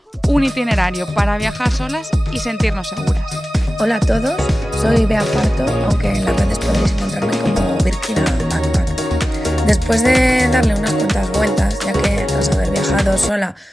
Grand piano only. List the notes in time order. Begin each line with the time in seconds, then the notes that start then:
4.38 C#3 C#4 F#4 G#4 B4 C#5
4.62 C#3 C#4 F#4 G#4 B4 C#5
5.20 C#3 C#4 F#4 G#4 B4 C#5
5.43 A#2 C#4 F#4 G#4 B4 D#5
5.67 A#2 C#4 F4 G#4 A#4 C#5
6.27 A#2 C#4 F4 G#4 A#4 C#5
6.51 A#2 C#4 F4 G#4 A#4 C#5
7.22 A#2 C#4 F4 G#4 A#4 C#5
7.56 D#3 C#4 F4 G#4 A#4 C#5
8.16 D#3 C#4 D#4 F#4 A#4 C#5
8.40 D#3 C#4 D#4 F#4 A#4 C#5
8.98 D#3 C#4 D#4 F#4 A#4 C#5
9.21 D#3 C#4 D#4 F#4 A#4 D#5
9.45 D#3 C#4 D#4 F#4 A#4 C#5
10.05 D#3 C#4 D#4 F#4 A#4 C#5
10.29 D#3 C#4 D#4 F#4 A#4 C#5
10.87 D#3 C#4 D#4 F#4 A#4 C#5
11.11 C#4 D#4 F#4 A#4 D#5
11.34 C#3 C#4 F#4 G#4 B4 C#5
11.94 C#3 C#4 F#4 G#4 B4 C#5
12.18 C#3 C#4 F#4 G#4 B4 C#5
12.76 C#3 C#4 F#4 G#4 B4 C#5
12.99 A#2 C#4 F#4 G#4 B4 D#5
13.23 A#2 C#4 F4 G#4 A#4 C#5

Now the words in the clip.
un itinerario para viajar solas y sentirnos seguras. Hola a todos, soy Bea Farto, aunque en las redes podréis encontrarme como Birkin and Backpack. Después de darle unas cuantas vueltas, ya que tras haber viajado sola